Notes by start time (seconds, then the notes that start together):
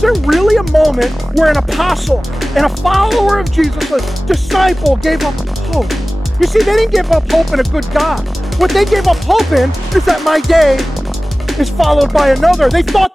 Already playing: G1, impact
0.06 snare
0.15 kick, snare, closed hi-hat
0.24 cross-stick, snare
0.33 snare, closed hi-hat
0.50 closed hi-hat
0.67 kick, closed hi-hat
0.76 closed hi-hat
0.85 E1, closed hi-hat
0.94 cross-stick, closed hi-hat
1.02 snare, closed hi-hat
1.11 closed hi-hat
1.20 cross-stick, open hi-hat
1.37 closed hi-hat
1.46 snare
1.55 kick, snare, closed hi-hat
1.72 snare, closed hi-hat
1.81 snare
1.90 snare, closed hi-hat
1.98 snare
2.07 E1, kick, closed hi-hat
2.24 E1, closed hi-hat
2.33 cross-stick, snare
2.42 snare, closed hi-hat
2.59 F#1, closed hi-hat
2.68 snare
2.77 G1, closed hi-hat
2.86 snare
2.94 kick, snare, closed hi-hat
3.03 cross-stick, snare
3.12 snare, closed hi-hat
3.29 closed hi-hat
3.46 kick, closed hi-hat
3.55 closed hi-hat
3.64 E1, kick, closed hi-hat
3.73 cross-stick, closed hi-hat
3.81 snare, closed hi-hat
3.90 closed hi-hat
3.99 F#1, cross-stick, snare, closed hi-hat, open hi-hat
4.03 snare, closed hi-hat
4.08 snare, closed hi-hat
4.16 closed hi-hat
4.34 kick, snare, closed hi-hat
4.51 snare, closed hi-hat
4.60 snare
4.69 snare, closed hi-hat
4.77 snare
4.86 E1, kick, closed hi-hat
5.03 E1, closed hi-hat
5.12 cross-stick, snare
5.21 snare, closed hi-hat
5.38 F#1, closed hi-hat
5.47 snare
5.56 G1, closed hi-hat
5.65 snare
5.73 kick, snare, closed hi-hat
5.82 cross-stick, snare
5.91 snare, closed hi-hat
6.08 closed hi-hat
6.26 kick, closed hi-hat
6.34 closed hi-hat
6.43 E1, closed hi-hat
6.52 cross-stick, closed hi-hat
6.60 snare, closed hi-hat
6.69 closed hi-hat
6.78 cross-stick, open hi-hat
6.95 closed hi-hat
7.04 snare
7.13 kick, snare, closed hi-hat
7.30 snare, closed hi-hat
7.39 snare
7.48 snare, closed hi-hat
7.56 snare
7.65 E1, kick, closed hi-hat
7.83 E1, closed hi-hat
7.91 cross-stick, snare
8.00 snare, closed hi-hat
8.17 F#1, closed hi-hat
8.26 snare
8.35 G1, closed hi-hat
8.44 snare
8.52 kick, snare, closed hi-hat
8.61 cross-stick, snare, closed hi-hat
8.70 snare, closed hi-hat
8.78 snare, closed hi-hat
8.87 snare, closed hi-hat
8.96 snare, closed hi-hat
9.05 kick, snare, closed hi-hat, noise sweep
9.13 snare, closed hi-hat
9.22 kick, closed hi-hat
9.31 cross-stick, closed hi-hat
9.39 E2, snare, closed hi-hat
9.48 closed hi-hat
9.57 cross-stick, snare, closed hi-hat, open hi-hat
9.74 E1, closed hi-hat
9.83 snare
9.92 kick, snare, closed hi-hat
10.09 snare, closed hi-hat
10.18 snare, closed hi-hat
10.27 snare, closed hi-hat
10.35 snare, closed hi-hat
10.44 E1, kick, closed hi-hat, crash
10.62 E1, closed hi-hat
10.70 cross-stick, snare
10.79 snare, closed hi-hat
10.96 F#1, closed hi-hat
11.05 snare
11.14 G1, closed hi-hat
11.23 snare
11.31 kick, snare, closed hi-hat
11.40 cross-stick, snare
11.49 snare, closed hi-hat
11.66 closed hi-hat
11.84 kick, closed hi-hat
11.92 closed hi-hat
12.01 E1, closed hi-hat
12.10 cross-stick, closed hi-hat
12.19 snare, closed hi-hat
12.27 closed hi-hat
12.36 cross-stick, open hi-hat
12.53 closed hi-hat
12.62 snare
12.71 kick, snare, closed hi-hat
12.88 snare, closed hi-hat
12.97 snare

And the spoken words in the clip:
there really a moment where an apostle and a follower of Jesus, a disciple, gave up hope? You see, they didn't give up hope in a good God. What they gave up hope in is that my day is followed by another. They thought